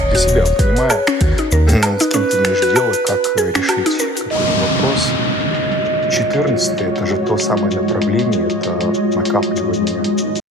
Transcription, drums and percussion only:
0.15 open hi-hat
0.28 cabasa
0.46 open hi-hat, cabasa
0.59 kick, open hi-hat, cabasa
0.76 open hi-hat
0.90 cabasa, low woodblock
1.07 finger snap, open hi-hat, cabasa
1.21 kick, open hi-hat, cabasa
1.38 open hi-hat
1.52 cabasa
1.69 open hi-hat, cabasa
1.83 open hi-hat, cabasa, low woodblock
2.00 open hi-hat
2.14 cabasa
2.31 open hi-hat, cabasa
2.45 finger snap, open hi-hat, cabasa
2.62 open hi-hat
2.76 cabasa, low woodblock
2.93 open hi-hat, cabasa
3.07 open hi-hat, cabasa
3.24 open hi-hat
3.38 cabasa
3.55 finger snap, open hi-hat, cabasa
3.69 open hi-hat, cabasa, low woodblock
3.86 open hi-hat
3.99 cabasa
4.17 open hi-hat, cabasa
4.30 open hi-hat, cabasa
4.48 open hi-hat
4.61 cabasa
4.79 cabasa
4.92 open hi-hat
5.10 open hi-hat
5.23 cabasa
5.41 open hi-hat, cabasa
5.54 open hi-hat, cabasa
5.72 open hi-hat
5.85 cabasa
6.03 open hi-hat, cabasa
6.16 open hi-hat, cabasa
6.33 open hi-hat
6.47 cabasa
6.65 cabasa
6.78 open hi-hat, cabasa
6.96 open hi-hat
7.09 cabasa
7.26 cabasa
7.40 open hi-hat, cabasa
7.57 open hi-hat
7.71 cabasa
7.88 open hi-hat, cabasa
8.02 open hi-hat, cabasa
8.19 open hi-hat
8.32 cabasa
8.50 open hi-hat, cabasa
8.63 open hi-hat, cabasa
8.81 open hi-hat
8.94 cabasa
9.12 cabasa
9.25 open hi-hat, cabasa
9.43 open hi-hat
9.56 cabasa
9.74 cabasa
9.87 open hi-hat, cabasa
10.04 open hi-hat
10.18 cabasa
10.36 open hi-hat, cabasa

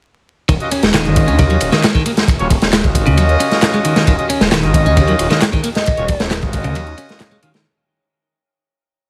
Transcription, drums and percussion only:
0.49 kick, closed hi-hat, ride
0.60 closed hi-hat
0.71 closed hi-hat, ride
0.83 snare, closed hi-hat
0.94 snare, clap, closed hi-hat, ride
1.05 closed hi-hat
1.16 kick, closed hi-hat, ride
1.28 closed hi-hat
1.39 kick, closed hi-hat, ride
1.50 closed hi-hat, ride
1.60 closed hi-hat, ride
1.72 snare, closed hi-hat
1.84 snare, clap, closed hi-hat, ride
1.95 kick, closed hi-hat
2.06 closed hi-hat, ride
2.17 snare, closed hi-hat
2.28 kick, closed hi-hat, ride
2.39 closed hi-hat
2.50 kick, closed hi-hat, ride
2.62 snare, closed hi-hat
2.73 snare, clap, closed hi-hat, ride
2.84 kick, closed hi-hat
2.95 kick, closed hi-hat, ride
3.07 closed hi-hat, ride
3.18 closed hi-hat, ride
3.29 closed hi-hat
3.40 closed hi-hat, ride
3.51 snare, closed hi-hat
3.62 snare, clap, closed hi-hat, ride
3.73 closed hi-hat, ride
3.85 closed hi-hat, ride
3.96 snare, closed hi-hat
4.07 kick, closed hi-hat, ride
4.19 closed hi-hat
4.30 closed hi-hat, ride
4.41 snare, closed hi-hat
4.52 snare, clap, closed hi-hat, ride
4.63 closed hi-hat
4.74 kick, closed hi-hat, ride
4.86 closed hi-hat
4.97 kick, closed hi-hat, ride
5.07 closed hi-hat, ride
5.19 closed hi-hat, ride
5.31 snare, closed hi-hat
5.42 snare, clap, closed hi-hat, ride
5.53 kick, closed hi-hat
5.64 closed hi-hat, ride
5.75 snare, closed hi-hat
5.86 kick, closed hi-hat, ride
5.97 closed hi-hat
6.08 kick, closed hi-hat, ride
6.20 snare, closed hi-hat
6.31 snare, clap, closed hi-hat, ride
6.42 kick, closed hi-hat
6.53 kick, closed hi-hat, ride
6.64 closed hi-hat, ride
6.75 closed hi-hat, ride
6.87 closed hi-hat
6.97 closed hi-hat, ride
7.09 snare, closed hi-hat
7.20 snare, clap, closed hi-hat, ride
7.31 closed hi-hat, ride
7.42 closed hi-hat, ride
7.54 snare, closed hi-hat

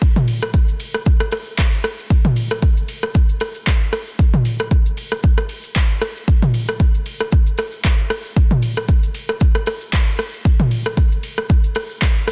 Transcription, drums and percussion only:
0.02 kick, shaker
0.16 mid tom, shaker
0.28 open hi-hat, shaker
0.42 cross-stick, shaker
0.54 kick, shaker
0.68 shaker
0.80 open hi-hat, shaker
0.94 cross-stick, shaker
1.06 kick, shaker
1.20 cross-stick, shaker
1.32 cross-stick, open hi-hat, shaker
1.46 shaker
1.58 kick, clap, shaker
1.73 shaker
1.84 cross-stick, open hi-hat, shaker
1.99 shaker
2.10 kick, shaker
2.25 mid tom, shaker
2.36 open hi-hat, shaker
2.50 cross-stick, shaker
2.62 kick, shaker
2.77 shaker
2.88 open hi-hat, shaker
3.03 cross-stick, shaker
3.14 kick, shaker
3.29 shaker
3.40 cross-stick, open hi-hat, shaker
3.55 shaker
3.67 kick, clap, shaker
3.81 shaker
3.93 cross-stick, open hi-hat, shaker
4.08 shaker
4.19 kick, shaker
4.34 mid tom, shaker
4.45 open hi-hat, shaker
4.59 cross-stick, shaker
4.71 kick, shaker
4.86 shaker
4.97 open hi-hat, shaker
5.12 cross-stick, shaker
5.23 kick, shaker
5.38 cross-stick, shaker
5.49 open hi-hat, shaker
5.63 shaker
5.76 kick, clap, shaker
5.90 shaker
6.02 cross-stick, open hi-hat, shaker
6.17 shaker
6.28 kick, shaker
6.42 mid tom, shaker
6.54 open hi-hat, shaker
6.68 cross-stick, shaker
6.80 kick, shaker
6.94 shaker
7.06 open hi-hat, shaker
7.20 cross-stick, shaker
7.32 kick, shaker
7.46 shaker
7.58 cross-stick, open hi-hat, shaker
7.72 shaker
7.84 kick, clap, shaker
7.99 shaker
8.10 cross-stick, open hi-hat, shaker
8.25 shaker
8.36 kick, shaker
8.51 mid tom, shaker
8.62 open hi-hat, shaker
8.77 cross-stick, shaker
8.88 kick, shaker
9.03 shaker
9.14 open hi-hat, shaker
9.29 cross-stick, shaker
9.40 kick, shaker
9.55 cross-stick, shaker
9.66 cross-stick, open hi-hat, shaker
9.81 shaker
9.93 kick, clap, shaker
10.07 shaker
10.19 cross-stick, open hi-hat, shaker
10.34 shaker
10.45 kick, shaker
10.60 mid tom, shaker
10.71 open hi-hat, shaker
10.85 cross-stick, shaker
10.97 kick, shaker
11.12 shaker
11.23 open hi-hat, shaker
11.38 cross-stick, shaker
11.49 kick, shaker
11.64 shaker
11.75 cross-stick, open hi-hat, shaker
11.90 shaker
12.02 kick, clap, shaker
12.16 shaker
12.28 cross-stick, open hi-hat, shaker

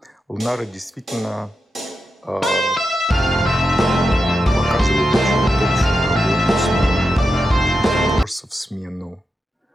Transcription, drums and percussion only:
0.40 closed hi-hat
1.08 closed hi-hat
1.75 closed hi-hat
2.43 closed hi-hat
3.11 kick, open hi-hat
3.78 snare, open hi-hat
4.12 kick
4.46 kick, open hi-hat
4.80 kick
5.13 snare, open hi-hat
5.47 kick
5.81 kick, open hi-hat
6.48 snare, open hi-hat
6.83 kick
7.16 kick, open hi-hat
7.50 kick
7.83 snare, open hi-hat
8.18 kick

